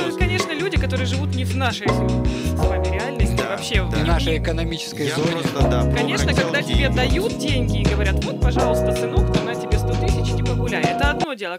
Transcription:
Already playing: F#3 E4 G#4 B4
0.02 muted conga
0.21 G#2, kick, closed hi-hat, high conga
0.38 cross-stick, closed hi-hat, high conga
0.59 closed hi-hat, low conga
0.76 F#2, kick, closed hi-hat, muted conga
0.96 cross-stick, closed hi-hat, high conga
1.13 closed hi-hat, low conga
1.32 closed hi-hat
1.50 closed hi-hat, muted conga
1.70 closed hi-hat, high conga
1.85 B1 B2 A3 D#4 C#5, cross-stick, closed hi-hat
2.09 closed hi-hat
2.25 kick, open hi-hat, muted conga, high conga, low conga
2.45 E2, closed hi-hat
2.59 D#3 A#3
2.63 D#2 F#4 C#5, kick, closed hi-hat
2.85 closed hi-hat
3.00 closed hi-hat, muted conga
3.20 B1, kick, closed hi-hat, high conga
3.37 cross-stick, closed hi-hat, high conga
3.58 closed hi-hat, low conga
3.74 A#1, kick, closed hi-hat
3.95 cross-stick, closed hi-hat, high conga
4.11 kick, low conga
4.70 high conga
4.87 muted conga
5.24 snare, muted conga, high conga, low conga
5.45 snare
5.58 C#2 C#3 F3 G#3 B3 D#4, kick, closed hi-hat, shaker
5.63 F4 D#5
5.81 shaker
5.97 closed hi-hat, muted conga, shaker
6.19 D#2, high conga, shaker
6.35 snare, closed hi-hat, muted conga, high conga, shaker
6.54 low conga, shaker
6.73 B1, kick, closed hi-hat, muted conga, shaker
6.92 snare, high conga, shaker
7.10 kick, closed hi-hat, muted conga, low conga, shaker
7.29 muted fingered electric bass stroke, closed hi-hat, shaker
7.48 G#1, closed hi-hat
7.68 high conga, shaker
7.84 C#2, snare, closed hi-hat, shaker
8.05 closed hi-hat, shaker
8.22 closed hi-hat, muted conga, high conga, low conga
8.42 C2, kick, shaker
8.56 B2 D#3 F#3 B3 F#4 A#4, closed hi-hat, shaker
8.61 B1 A#4 D#5
8.79 shaker
8.96 closed hi-hat, muted conga, shaker
9.17 A#1, kick, high conga, shaker
9.34 snare, closed hi-hat, muted conga, high conga, shaker
9.54 low conga, shaker
9.72 G#1, kick, closed hi-hat, muted conga, shaker
9.92 snare, high conga, shaker
10.08 kick, closed hi-hat, low conga, shaker
10.28 closed hi-hat, shaker
10.46 closed hi-hat, muted conga
10.67 high conga, shaker
10.83 F5, snare, closed hi-hat, muted conga, shaker
11.03 kick, closed hi-hat, shaker
11.20 closed hi-hat, muted conga, high conga, low conga

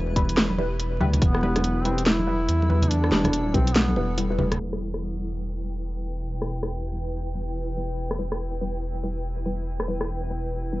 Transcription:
Already playing: E1 G3 E4 B4
0.16 G3 E4 B4, kick, closed hi-hat
0.29 closed hi-hat
0.37 snare, closed hi-hat
0.50 high conga
0.58 G3 E4 B4, muted conga
0.80 closed hi-hat
1.01 D2 G3 E4 B4, high conga, low conga
1.14 closed hi-hat, low conga
1.21 E1 B3 A4, kick, closed hi-hat
1.35 cross-stick
1.43 G3 E4 B4, muted conga
1.56 cross-stick, closed hi-hat, muted conga, high conga
1.64 closed hi-hat
1.85 G3 C4 E4 B4, closed hi-hat
1.98 closed hi-hat
2.05 E4, snare, closed hi-hat
2.19 high conga
2.27 G3 E4 B4
2.49 E2, closed hi-hat
2.62 muted conga
2.70 G3 E4 B4, high conga
2.82 closed hi-hat, low conga
2.90 D4, closed hi-hat
3.04 cross-stick
3.12 E1 G3 E4 B4, snare, muted conga
3.24 cross-stick, closed hi-hat, muted conga, high conga, low conga
3.33 closed hi-hat
3.54 B1 G3 C4 E4 B4, kick, closed hi-hat
3.67 closed hi-hat
3.75 B3, snare, closed hi-hat
3.89 high conga
3.96 E1 G3 E4 B4, muted conga
4.18 G3 E4 B4, closed hi-hat
4.30 G3 E4 B4
4.39 E1 G3 E4 B4, high conga, low conga
4.52 cross-stick, closed hi-hat, low conga
4.60 E1 E4 B4 G5
4.73 cross-stick
4.81 G3
4.94 cross-stick
5.23 G3 E4 B4
5.65 G3 E4 B4
6.07 G3 E4 B4
6.42 cross-stick
6.50 G3 E4
6.63 cross-stick
6.92 G3 E4 B4
7.34 G3 E4 B4
7.77 G3 E4 B4
8.11 cross-stick
8.19 G3 E4 B4
8.32 cross-stick
8.61 G3 E4 B4
9.03 G3 E4 B4
9.46 G3 E4 B4
9.80 cross-stick
9.88 G3 E4 B4
10.01 cross-stick
10.30 G3 E4 B4
10.72 G3 E4 B4

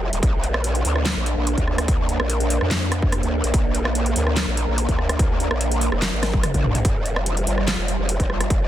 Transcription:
Already playing: F1 G3 F4 C5
0.13 D#1, closed hi-hat
0.23 A#1 A#3 D4, kick, closed hi-hat
0.44 closed hi-hat
0.54 cross-stick
0.64 closed hi-hat
0.75 closed hi-hat
0.85 D2, open hi-hat
0.96 cross-stick
1.06 snare, clap, closed hi-hat
1.16 A#1
1.26 closed hi-hat
1.37 A#1
1.47 closed hi-hat
1.58 D2, kick, closed hi-hat
1.68 cross-stick
1.78 cross-stick, closed hi-hat
1.88 kick, closed hi-hat
2.09 closed hi-hat
2.20 A#1, cross-stick
2.30 closed hi-hat
2.40 closed hi-hat
2.50 open hi-hat
2.61 F2, cross-stick
2.71 snare, clap, closed hi-hat
2.92 cross-stick, closed hi-hat
3.02 kick
3.12 cross-stick, closed hi-hat
3.23 D2, closed hi-hat
3.44 A#1, closed hi-hat
3.54 A#1 A#4, kick, closed hi-hat
3.75 closed hi-hat
3.85 cross-stick
3.95 closed hi-hat
4.06 closed hi-hat
4.16 D2, open hi-hat
4.27 cross-stick
4.37 snare, clap, closed hi-hat
4.47 A#1
4.57 closed hi-hat
4.68 A#1
4.78 closed hi-hat
4.89 D2, kick, closed hi-hat
4.99 cross-stick
5.09 cross-stick, closed hi-hat
5.19 kick, closed hi-hat
5.40 closed hi-hat
5.51 A#1, cross-stick
5.61 closed hi-hat
5.71 closed hi-hat
5.81 open hi-hat
5.92 F1, cross-stick
6.02 snare, clap, closed hi-hat
6.13 G#1
6.23 cross-stick, snare, closed hi-hat, high tom
6.34 kick, high tom
6.43 cross-stick, closed hi-hat, mid tom
6.54 A#1, kick, closed hi-hat, mid tom
6.64 mid tom
6.75 closed hi-hat, mid tom
6.85 F1 G3 F4 C5, kick, closed hi-hat
7.06 closed hi-hat
7.16 cross-stick
7.26 closed hi-hat
7.37 closed hi-hat
7.47 G1, open hi-hat
7.58 cross-stick
7.68 snare, clap, closed hi-hat
7.78 F1
7.88 closed hi-hat
7.99 F1
8.09 closed hi-hat
8.20 G1, kick, closed hi-hat
8.30 cross-stick
8.40 cross-stick, closed hi-hat
8.50 kick, closed hi-hat

